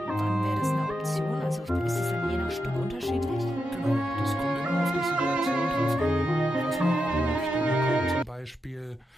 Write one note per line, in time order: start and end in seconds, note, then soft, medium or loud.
0.00 1.64 G4 medium
0.00 0.11 D#5 medium
0.04 0.57 G#2 medium
0.04 1.66 G#3 medium
0.04 1.66 C4 soft
0.04 0.46 D#4 medium
0.09 0.92 C5 medium
0.61 0.85 D#3 medium
0.61 0.81 C4 medium
0.88 1.07 G#4 medium
0.88 1.43 D#5 medium
1.01 1.37 D#3 medium
1.16 1.34 G4 medium
1.41 1.53 D#3 medium
1.41 1.61 C5 medium
1.67 1.80 F2 medium
1.67 3.01 F3 medium
1.67 3.01 D#4 medium
1.67 1.88 F4 medium
1.67 3.01 G#4 medium
1.67 2.73 F5 medium
1.81 2.18 A#2 medium
1.95 2.15 G4 medium
2.22 2.47 D#2 medium
2.22 2.42 F4 medium
2.49 2.68 G4 medium
2.62 2.87 C3 medium
2.75 2.95 F4 medium
3.02 3.27 F2 medium
3.02 5.97 A#3 medium
3.02 4.39 C#4 medium
3.02 5.97 C#4 medium
3.02 5.97 F4 medium
3.02 3.22 G4 medium
3.08 3.60 G5 soft
3.30 3.54 A#2 medium
3.30 3.49 F4 medium
3.56 3.76 C4 medium
3.83 3.96 A#2 medium
3.83 4.23 C#4 medium
3.83 4.67 C#5 medium
4.11 4.35 G#2 medium
4.37 4.58 C#4 medium
4.37 5.99 F4 loud
4.65 4.89 F3 medium
4.65 4.85 C#4 medium
4.65 5.20 F5 medium
4.94 5.12 F4 medium
5.19 5.39 C#4 medium
5.19 5.45 C5 medium
5.46 5.65 C4 medium
5.46 6.01 C#5 medium
5.73 5.97 A#2 medium
5.73 5.93 C#4 medium
5.99 6.24 F2 medium
5.99 8.22 F3 medium
5.99 8.22 D#4 loud
5.99 8.22 D#4 medium
5.99 8.22 G#4 medium
5.99 6.20 G#4 medium
5.99 6.82 D#5 medium
6.26 6.50 D#3 medium
6.26 6.47 F4 medium
6.54 6.73 C4 medium
6.80 6.92 F3 medium
6.80 7.19 D#4 medium
6.80 7.35 C5 medium
7.08 7.32 D#2 medium
7.34 7.54 D#4 medium
7.61 8.03 C3 medium
7.61 7.80 D#4 medium
7.61 8.22 A#4 medium
7.88 8.08 F4 medium
8.02 8.14 F2 medium
8.14 8.22 C#4 medium